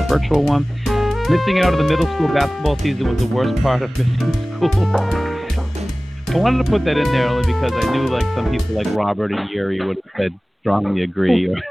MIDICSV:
0, 0, Header, 1, 6, 480
1, 0, Start_track
1, 0, Tempo, 386598
1, 591, Time_signature, 4, 2, 24, 8
1, 11119, End_track
2, 0, Start_track
2, 0, Title_t, "Trumpet"
2, 0, Program_c, 0, 56
2, 0, Note_on_c, 0, 77, 97
2, 428, Note_off_c, 0, 77, 0
2, 1097, Note_on_c, 0, 68, 83
2, 1423, Note_on_c, 0, 70, 85
2, 1441, Note_off_c, 0, 68, 0
2, 1585, Note_on_c, 0, 72, 91
2, 1603, Note_off_c, 0, 70, 0
2, 1886, Note_on_c, 0, 73, 91
2, 1904, Note_off_c, 0, 72, 0
2, 2367, Note_on_c, 0, 72, 93
2, 2386, Note_off_c, 0, 73, 0
2, 2523, Note_off_c, 0, 72, 0
2, 2530, Note_on_c, 0, 67, 82
2, 3430, Note_off_c, 0, 67, 0
2, 5733, Note_on_c, 0, 67, 78
2, 5925, Note_on_c, 0, 69, 69
2, 5944, Note_off_c, 0, 67, 0
2, 6203, Note_off_c, 0, 69, 0
2, 6210, Note_on_c, 0, 70, 80
2, 6800, Note_off_c, 0, 70, 0
2, 8621, Note_on_c, 0, 71, 90
2, 9288, Note_on_c, 0, 69, 76
2, 9307, Note_off_c, 0, 71, 0
2, 9559, Note_off_c, 0, 69, 0
2, 9566, Note_on_c, 0, 72, 88
2, 10041, Note_on_c, 0, 69, 83
2, 10059, Note_off_c, 0, 72, 0
2, 10510, Note_off_c, 0, 69, 0
2, 11119, End_track
3, 0, Start_track
3, 0, Title_t, "Hollow-body jazz guitar"
3, 0, Program_c, 1, 26
3, 1065, Note_on_c, 1, 58, 58
3, 1075, Note_on_c, 1, 61, 66
3, 1076, Note_on_c, 1, 68, 59
3, 1082, Note_on_c, 1, 72, 67
3, 1349, Note_off_c, 1, 58, 0
3, 1354, Note_off_c, 1, 61, 0
3, 1354, Note_off_c, 1, 68, 0
3, 1357, Note_off_c, 1, 72, 0
3, 2033, Note_on_c, 1, 58, 59
3, 2036, Note_on_c, 1, 61, 55
3, 2037, Note_on_c, 1, 68, 65
3, 2045, Note_on_c, 1, 72, 61
3, 2312, Note_off_c, 1, 58, 0
3, 2314, Note_off_c, 1, 61, 0
3, 2315, Note_off_c, 1, 68, 0
3, 2318, Note_off_c, 1, 72, 0
3, 2830, Note_on_c, 1, 51, 58
3, 2836, Note_on_c, 1, 61, 63
3, 2838, Note_on_c, 1, 65, 64
3, 2844, Note_on_c, 1, 67, 73
3, 2977, Note_off_c, 1, 51, 0
3, 2980, Note_off_c, 1, 61, 0
3, 2981, Note_off_c, 1, 65, 0
3, 2984, Note_off_c, 1, 67, 0
3, 3777, Note_on_c, 1, 55, 62
3, 3783, Note_on_c, 1, 59, 61
3, 3792, Note_on_c, 1, 65, 60
3, 3797, Note_on_c, 1, 69, 64
3, 3931, Note_off_c, 1, 55, 0
3, 3934, Note_off_c, 1, 59, 0
3, 3938, Note_off_c, 1, 65, 0
3, 3940, Note_off_c, 1, 69, 0
3, 4261, Note_on_c, 1, 60, 50
3, 4268, Note_on_c, 1, 64, 58
3, 4274, Note_on_c, 1, 69, 63
3, 4280, Note_on_c, 1, 74, 65
3, 4413, Note_off_c, 1, 60, 0
3, 4416, Note_off_c, 1, 64, 0
3, 4419, Note_off_c, 1, 69, 0
3, 4422, Note_off_c, 1, 74, 0
3, 5216, Note_on_c, 1, 57, 49
3, 5223, Note_on_c, 1, 62, 57
3, 5230, Note_on_c, 1, 64, 57
3, 5834, Note_off_c, 1, 57, 0
3, 5837, Note_off_c, 1, 62, 0
3, 5840, Note_off_c, 1, 64, 0
3, 6355, Note_on_c, 1, 52, 48
3, 6366, Note_on_c, 1, 58, 48
3, 6369, Note_on_c, 1, 62, 54
3, 6370, Note_on_c, 1, 67, 58
3, 6633, Note_off_c, 1, 52, 0
3, 6639, Note_off_c, 1, 58, 0
3, 6641, Note_off_c, 1, 62, 0
3, 6641, Note_off_c, 1, 67, 0
3, 7796, Note_on_c, 1, 55, 53
3, 7813, Note_on_c, 1, 61, 58
3, 7814, Note_on_c, 1, 65, 59
3, 8273, Note_off_c, 1, 55, 0
3, 8278, Note_on_c, 1, 50, 48
3, 8281, Note_off_c, 1, 61, 0
3, 8282, Note_off_c, 1, 65, 0
3, 8288, Note_on_c, 1, 53, 53
3, 8289, Note_on_c, 1, 60, 52
3, 8296, Note_on_c, 1, 64, 58
3, 9003, Note_off_c, 1, 50, 0
3, 9008, Note_off_c, 1, 53, 0
3, 9009, Note_off_c, 1, 60, 0
3, 9012, Note_off_c, 1, 64, 0
3, 9715, Note_on_c, 1, 50, 61
3, 9721, Note_on_c, 1, 53, 56
3, 9723, Note_on_c, 1, 64, 65
3, 9724, Note_on_c, 1, 60, 59
3, 9992, Note_off_c, 1, 50, 0
3, 9996, Note_off_c, 1, 53, 0
3, 9997, Note_off_c, 1, 60, 0
3, 9997, Note_off_c, 1, 64, 0
3, 10493, Note_on_c, 1, 54, 54
3, 10500, Note_on_c, 1, 57, 65
3, 10504, Note_on_c, 1, 64, 59
3, 10508, Note_on_c, 1, 68, 57
3, 10647, Note_off_c, 1, 54, 0
3, 10651, Note_off_c, 1, 57, 0
3, 10653, Note_off_c, 1, 64, 0
3, 10655, Note_off_c, 1, 68, 0
3, 10988, Note_on_c, 1, 53, 67
3, 10992, Note_on_c, 1, 59, 66
3, 10996, Note_on_c, 1, 63, 68
3, 11002, Note_on_c, 1, 69, 77
3, 11119, Note_off_c, 1, 53, 0
3, 11119, Note_off_c, 1, 59, 0
3, 11119, Note_off_c, 1, 63, 0
3, 11119, Note_off_c, 1, 69, 0
3, 11119, End_track
4, 0, Start_track
4, 0, Title_t, "Upright bass"
4, 0, Program_c, 2, 32
4, 109, Note_on_c, 2, 36, 87
4, 274, Note_off_c, 2, 36, 0
4, 274, Note_on_c, 2, 33, 55
4, 426, Note_off_c, 2, 33, 0
4, 434, Note_on_c, 2, 29, 61
4, 581, Note_off_c, 2, 29, 0
4, 590, Note_on_c, 2, 34, 75
4, 1056, Note_off_c, 2, 34, 0
4, 1071, Note_on_c, 2, 32, 81
4, 1536, Note_off_c, 2, 32, 0
4, 1551, Note_on_c, 2, 34, 81
4, 1841, Note_off_c, 2, 34, 0
4, 2028, Note_on_c, 2, 37, 90
4, 2495, Note_off_c, 2, 37, 0
4, 2507, Note_on_c, 2, 39, 73
4, 2974, Note_off_c, 2, 39, 0
4, 2985, Note_on_c, 2, 41, 80
4, 3453, Note_off_c, 2, 41, 0
4, 3469, Note_on_c, 2, 43, 78
4, 3935, Note_off_c, 2, 43, 0
4, 3948, Note_on_c, 2, 45, 89
4, 4415, Note_off_c, 2, 45, 0
4, 4422, Note_on_c, 2, 48, 71
4, 4891, Note_off_c, 2, 48, 0
4, 4907, Note_on_c, 2, 47, 77
4, 5371, Note_off_c, 2, 47, 0
4, 5379, Note_on_c, 2, 45, 75
4, 5850, Note_off_c, 2, 45, 0
4, 5865, Note_on_c, 2, 43, 88
4, 6333, Note_off_c, 2, 43, 0
4, 6344, Note_on_c, 2, 40, 68
4, 6813, Note_off_c, 2, 40, 0
4, 6826, Note_on_c, 2, 38, 76
4, 7293, Note_off_c, 2, 38, 0
4, 7306, Note_on_c, 2, 37, 82
4, 7773, Note_off_c, 2, 37, 0
4, 7792, Note_on_c, 2, 36, 86
4, 8257, Note_off_c, 2, 36, 0
4, 8273, Note_on_c, 2, 38, 77
4, 8737, Note_off_c, 2, 38, 0
4, 8748, Note_on_c, 2, 36, 83
4, 9214, Note_off_c, 2, 36, 0
4, 9228, Note_on_c, 2, 40, 79
4, 9694, Note_off_c, 2, 40, 0
4, 9707, Note_on_c, 2, 41, 91
4, 10173, Note_off_c, 2, 41, 0
4, 10190, Note_on_c, 2, 42, 74
4, 10655, Note_off_c, 2, 42, 0
4, 10665, Note_on_c, 2, 40, 80
4, 11119, Note_off_c, 2, 40, 0
4, 11119, End_track
5, 0, Start_track
5, 0, Title_t, "Muted upright bass strokes"
5, 1860, Note_on_c, 9, 29, 37
5, 1984, Note_off_c, 9, 29, 0
5, 11119, End_track
6, 0, Start_track
6, 0, Title_t, "Drums"
6, 111, Note_on_c, 9, 44, 49
6, 111, Note_on_c, 9, 51, 61
6, 115, Note_on_c, 9, 36, 23
6, 235, Note_off_c, 9, 44, 0
6, 235, Note_off_c, 9, 51, 0
6, 239, Note_off_c, 9, 36, 0
6, 423, Note_on_c, 9, 51, 43
6, 547, Note_off_c, 9, 51, 0
6, 587, Note_on_c, 9, 51, 51
6, 594, Note_on_c, 9, 36, 18
6, 711, Note_off_c, 9, 51, 0
6, 719, Note_off_c, 9, 36, 0
6, 1067, Note_on_c, 9, 44, 56
6, 1067, Note_on_c, 9, 51, 69
6, 1074, Note_on_c, 9, 36, 22
6, 1191, Note_off_c, 9, 44, 0
6, 1191, Note_off_c, 9, 51, 0
6, 1198, Note_off_c, 9, 36, 0
6, 1378, Note_on_c, 9, 51, 42
6, 1502, Note_off_c, 9, 51, 0
6, 1548, Note_on_c, 9, 51, 55
6, 1553, Note_on_c, 9, 36, 18
6, 1672, Note_off_c, 9, 51, 0
6, 1677, Note_off_c, 9, 36, 0
6, 2021, Note_on_c, 9, 44, 59
6, 2021, Note_on_c, 9, 51, 62
6, 2031, Note_on_c, 9, 36, 22
6, 2145, Note_off_c, 9, 44, 0
6, 2145, Note_off_c, 9, 51, 0
6, 2155, Note_off_c, 9, 36, 0
6, 2337, Note_on_c, 9, 51, 46
6, 2461, Note_off_c, 9, 51, 0
6, 2503, Note_on_c, 9, 51, 54
6, 2512, Note_on_c, 9, 36, 18
6, 2627, Note_off_c, 9, 51, 0
6, 2636, Note_off_c, 9, 36, 0
6, 2983, Note_on_c, 9, 44, 55
6, 2983, Note_on_c, 9, 51, 61
6, 2991, Note_on_c, 9, 36, 19
6, 3107, Note_off_c, 9, 44, 0
6, 3107, Note_off_c, 9, 51, 0
6, 3116, Note_off_c, 9, 36, 0
6, 3298, Note_on_c, 9, 51, 44
6, 3303, Note_on_c, 9, 36, 61
6, 3423, Note_off_c, 9, 51, 0
6, 3427, Note_off_c, 9, 36, 0
6, 3464, Note_on_c, 9, 51, 60
6, 3469, Note_on_c, 9, 38, 35
6, 3471, Note_on_c, 9, 36, 23
6, 3588, Note_off_c, 9, 51, 0
6, 3593, Note_off_c, 9, 38, 0
6, 3596, Note_off_c, 9, 36, 0
6, 3784, Note_on_c, 9, 36, 48
6, 3908, Note_off_c, 9, 36, 0
6, 3947, Note_on_c, 9, 44, 60
6, 3952, Note_on_c, 9, 48, 44
6, 4071, Note_off_c, 9, 44, 0
6, 4076, Note_off_c, 9, 48, 0
6, 4111, Note_on_c, 9, 48, 54
6, 4235, Note_off_c, 9, 48, 0
6, 4272, Note_on_c, 9, 48, 73
6, 4396, Note_off_c, 9, 48, 0
6, 4429, Note_on_c, 9, 49, 60
6, 4430, Note_on_c, 9, 36, 60
6, 4553, Note_off_c, 9, 49, 0
6, 4554, Note_off_c, 9, 36, 0
6, 4906, Note_on_c, 9, 44, 59
6, 4906, Note_on_c, 9, 51, 57
6, 4911, Note_on_c, 9, 36, 23
6, 5030, Note_off_c, 9, 44, 0
6, 5030, Note_off_c, 9, 51, 0
6, 5035, Note_off_c, 9, 36, 0
6, 5217, Note_on_c, 9, 51, 40
6, 5341, Note_off_c, 9, 51, 0
6, 5382, Note_on_c, 9, 51, 55
6, 5388, Note_on_c, 9, 36, 20
6, 5506, Note_off_c, 9, 51, 0
6, 5512, Note_off_c, 9, 36, 0
6, 5864, Note_on_c, 9, 44, 57
6, 5864, Note_on_c, 9, 51, 60
6, 5869, Note_on_c, 9, 36, 16
6, 5988, Note_off_c, 9, 44, 0
6, 5988, Note_off_c, 9, 51, 0
6, 5993, Note_off_c, 9, 36, 0
6, 6177, Note_on_c, 9, 51, 42
6, 6301, Note_off_c, 9, 51, 0
6, 6348, Note_on_c, 9, 51, 56
6, 6350, Note_on_c, 9, 36, 21
6, 6472, Note_off_c, 9, 51, 0
6, 6474, Note_off_c, 9, 36, 0
6, 6826, Note_on_c, 9, 44, 47
6, 6826, Note_on_c, 9, 51, 67
6, 6831, Note_on_c, 9, 36, 23
6, 6950, Note_off_c, 9, 44, 0
6, 6950, Note_off_c, 9, 51, 0
6, 6955, Note_off_c, 9, 36, 0
6, 7138, Note_on_c, 9, 51, 43
6, 7143, Note_on_c, 9, 38, 47
6, 7262, Note_off_c, 9, 51, 0
6, 7267, Note_off_c, 9, 38, 0
6, 7313, Note_on_c, 9, 36, 19
6, 7313, Note_on_c, 9, 51, 56
6, 7437, Note_off_c, 9, 36, 0
6, 7437, Note_off_c, 9, 51, 0
6, 7784, Note_on_c, 9, 44, 52
6, 7784, Note_on_c, 9, 51, 64
6, 7792, Note_on_c, 9, 36, 23
6, 7908, Note_off_c, 9, 44, 0
6, 7908, Note_off_c, 9, 51, 0
6, 7917, Note_off_c, 9, 36, 0
6, 8270, Note_on_c, 9, 51, 53
6, 8274, Note_on_c, 9, 36, 19
6, 8394, Note_off_c, 9, 51, 0
6, 8398, Note_off_c, 9, 36, 0
6, 8753, Note_on_c, 9, 36, 22
6, 8753, Note_on_c, 9, 44, 53
6, 8753, Note_on_c, 9, 51, 62
6, 8877, Note_off_c, 9, 36, 0
6, 8877, Note_off_c, 9, 44, 0
6, 8877, Note_off_c, 9, 51, 0
6, 9231, Note_on_c, 9, 51, 57
6, 9233, Note_on_c, 9, 36, 25
6, 9355, Note_off_c, 9, 51, 0
6, 9357, Note_off_c, 9, 36, 0
6, 9543, Note_on_c, 9, 51, 42
6, 9667, Note_off_c, 9, 51, 0
6, 9704, Note_on_c, 9, 44, 56
6, 9704, Note_on_c, 9, 51, 68
6, 9710, Note_on_c, 9, 36, 19
6, 9829, Note_off_c, 9, 44, 0
6, 9829, Note_off_c, 9, 51, 0
6, 9834, Note_off_c, 9, 36, 0
6, 10019, Note_on_c, 9, 51, 41
6, 10143, Note_off_c, 9, 51, 0
6, 10187, Note_on_c, 9, 51, 60
6, 10190, Note_on_c, 9, 36, 22
6, 10311, Note_off_c, 9, 51, 0
6, 10314, Note_off_c, 9, 36, 0
6, 10501, Note_on_c, 9, 36, 47
6, 10625, Note_off_c, 9, 36, 0
6, 10668, Note_on_c, 9, 44, 55
6, 10668, Note_on_c, 9, 51, 65
6, 10669, Note_on_c, 9, 36, 24
6, 10792, Note_off_c, 9, 44, 0
6, 10792, Note_off_c, 9, 51, 0
6, 10793, Note_off_c, 9, 36, 0
6, 10980, Note_on_c, 9, 51, 44
6, 10985, Note_on_c, 9, 38, 36
6, 11105, Note_off_c, 9, 51, 0
6, 11110, Note_off_c, 9, 38, 0
6, 11119, End_track
0, 0, End_of_file